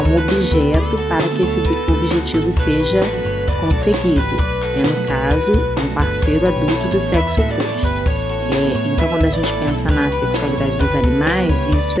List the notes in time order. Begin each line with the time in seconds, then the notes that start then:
Already playing: C#5
0.05 D2 D3 A3 B3 F#4 A4, kick, closed hi-hat
0.17 B4
0.29 A4 C#5, snare, clap, closed hi-hat
0.40 D3 A3 B3 F#4
0.51 C#2 G4 A4 B4, kick, open hi-hat
0.74 D2 A3 B3 F#4 A4 B4 D5, kick, closed hi-hat
0.97 F#4 A4, closed hi-hat
1.08 A3 B3 F#4
1.19 D3, snare, clap, closed hi-hat
1.31 D3 A3 B3 F#4
1.42 D2 A4 C#5, closed hi-hat
1.64 A3 B3 F#4 B4, kick, closed hi-hat
1.88 D2 D3 A3 B3 F#4, kick, closed hi-hat
2.11 F#4 A4, snare, clap, closed hi-hat
2.22 D3 A3 B3 F#4
2.34 A1 A4, open hi-hat
2.56 B1 F#3 A3 D4 F#4 A4 B4 C#5, kick, closed hi-hat
2.79 G4 B4, closed hi-hat
2.90 A1 A3 D4 F#4
3.02 F#4 A4, snare, clap, closed hi-hat
3.13 B2 F#3 A3 D4 F#4
3.25 G1 A4 C#5, closed hi-hat
3.46 F#1 F#3 A3 D4 F#4 B4 D5, kick, closed hi-hat
3.70 B1 F#3 A3 D4 F#4 A4, kick, closed hi-hat
3.83 C#5
3.93 A4 C#5, snare, clap, closed hi-hat
4.04 B2 F#3 A3 D4 F#4
4.16 A1 G4 B4, kick, open hi-hat
4.38 B1 F#3 A3 D4 F#4 B4 D5, kick, closed hi-hat
4.62 F#4 A4, clap, closed hi-hat
4.72 A3 D4 F#4
4.84 B2, snare, clap, closed hi-hat
4.95 B2 F#3 A3 D4 F#4
5.07 B1 A4 C#5, closed hi-hat
5.29 F#3 A3 D4 F#4 B4, kick, closed hi-hat
5.51 B1 F#3 A3 D4 F#4, kick, closed hi-hat
5.76 F#4 A4, snare, clap, closed hi-hat
5.87 B2 F#3 A3 D4 F#4
5.99 G1 B4, kick, closed hi-hat
6.22 A1 E3 B3 C#4 E4 A4 C#5, kick, closed hi-hat
6.26 C#5
6.45 G4 B4, closed hi-hat
6.55 B1 B3 C#4 E4
6.68 E4 A4, snare, clap, closed hi-hat
6.80 A2 E3 B3 C#4 E4
6.91 A1 A4 C#5, closed hi-hat
7.13 E2 E3 B3 C#4 E4 B4 E5, kick, closed hi-hat
7.37 A2 E3 B3 C#4 E4 F#4 A4, kick, closed hi-hat
7.51 D5
7.60 A4 C#5, snare, clap, closed hi-hat
7.71 A2 E3 B3 C#4 E4
7.83 G1 G4 B4, kick, open hi-hat
8.05 A1 E3 B3 C#4 E4 A4 C#5, kick, closed hi-hat
8.29 F#4 A4, closed hi-hat
8.40 B3 C#4 E4
8.52 snare, clap, closed hi-hat
8.63 A2 E3 B3 C#4 E4
8.74 A2 A4 C#5, closed hi-hat
8.98 E3 B3 C#4 E4 B4 E5, kick, closed hi-hat
9.20 A1 E3 B3 C#4 E4, kick, closed hi-hat
9.33 D5
9.43 E4 A4, snare, clap, closed hi-hat
9.55 A2 E3 B3 C#4 E4
9.66 B1 A4, open hi-hat
9.88 C#2 E3 G3 B3 E4 G4 B4 C#5, kick, closed hi-hat
10.12 G4 B4, closed hi-hat
10.22 B1 G3 B3 E4
10.34 E4 A4 C#5, snare, clap, closed hi-hat
10.46 C#3 E3 G3 B3 E4
10.57 A1 A4 C#5, closed hi-hat
10.80 G1 E3 G3 B3 E4 G4 B4, kick, closed hi-hat
11.03 C#2 E3 G3 B3 E4 F#4 A4, kick, closed hi-hat
11.26 G4 C#5, snare, clap, closed hi-hat
11.38 C#3 E3 G3 B3 E4
11.49 C#2 G4 B4 C#5, kick, open hi-hat
11.72 D2 F#3 A3 B3 F#4 B4 D5, kick, closed hi-hat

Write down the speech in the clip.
um objeto para que esse objetivo seja conseguido. Né? No caso, é um parceiro adulto do sexo oposto. É, então, quando a gente pensa na sexualidade dos animais, isso